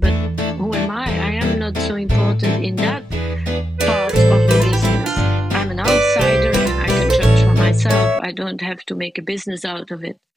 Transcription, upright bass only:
X:1
M:3/4
L:1/8
Q:"Swing" 1/4=176
K:Am
V:1 name="Upright bass" clef=bass
E,,6 | E,,6 | A,,6 | E,,6 |
A,,,6 | G,,,6 | C,,2 C,,2 B,,,2 | A,,,6 |]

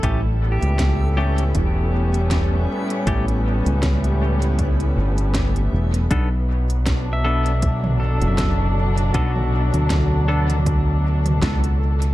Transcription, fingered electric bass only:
X:1
M:4/4
L:1/16
Q:"Swing 16ths" 1/4=79
K:Bm
V:1 name="Fingered electric bass" clef=bass
A,,,3 C,,4- C,, E,,,6 z2 | A,,,3 C,,6- C,, G,,,4 E,,,2 | B,,,8- B,,,3 F,,,4- F,,, | B,,,3 D,,8- D,, C,,4 |]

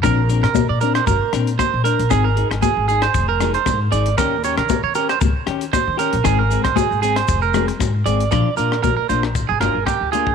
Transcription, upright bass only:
X:1
M:4/4
L:1/16
Q:"Swing 16ths" 1/4=116
K:Bbmix
V:1 name="Upright bass" clef=bass
B,,,3 B,,2 B,,3 G,,, z B,,2 z B,,2 B,,, | A,,,3 A,,, z A,,,3 F,,,4 A,,2 A,,,2 | E,,3 E,2 E,3 _D,, z E,2 z E,2 B,,, | A,,,3 A,,, z A,,,3 F,,,4 A,,2 A,,,2 |
B,,, z B,,2 B,,, z B,,,3 G,,, G,,, G,,, z D,,3 |]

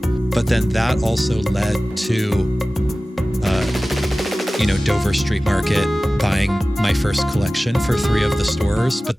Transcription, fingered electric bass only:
X:1
M:4/4
L:1/16
Q:"Swing 16ths" 1/4=105
K:Dbmix
V:1 name="Fingered electric bass" clef=bass
C,,6 D,,4 C,,3 z3 | C,,3 D,, z2 C,,2 C,,3 D,,2 z3 | D,,6 E,,4 D,,3 z3 | D,,3 E,, z2 D,,2 D,,3 E,,2 z3 |]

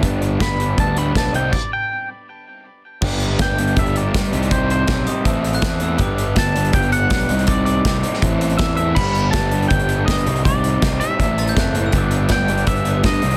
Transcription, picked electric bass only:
X:1
M:4/4
L:1/8
Q:1/4=161
K:G
V:1 name="Picked electric bass" clef=bass
G,,,2 G,,,2 D,,2 B,,, C,, | z8 | G,,,2 G,,,2 G,,,2 G,, C,,- | C,,2 B,,, z A,,,2 E,,2 |
G,,,2 G,,,2 G,,,2 B,,, C,,- | C,,2 C,, z A,,,2 E,,2 | G,,,2 G,,,2 G,,,2 G,,, C,,- | C,,2 C,, z A,,,2 F,,,2 |
G,,,2 G,,,2 G,,,2 G,, C,, |]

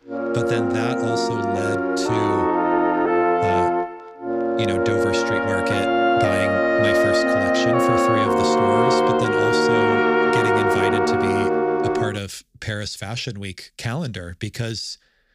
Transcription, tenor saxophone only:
X:1
M:4/4
L:1/8
Q:1/4=60
K:Bbm
V:1 name="Tenor saxophone"
D C B, D E2 F z | D6 C2 | B,2 B,6 |]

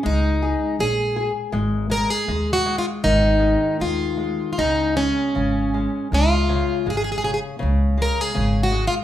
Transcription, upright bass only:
X:1
M:2/4
L:1/8
Q:1/4=80
K:Db
V:1 name="Upright bass" clef=bass
D,,2 B,,,2 | A,,,2 E,,2 | A,,,2 E,,2 | D,,2 A,,,2 |
D,,2 A,,,2 | D,,2 A,,,2 |]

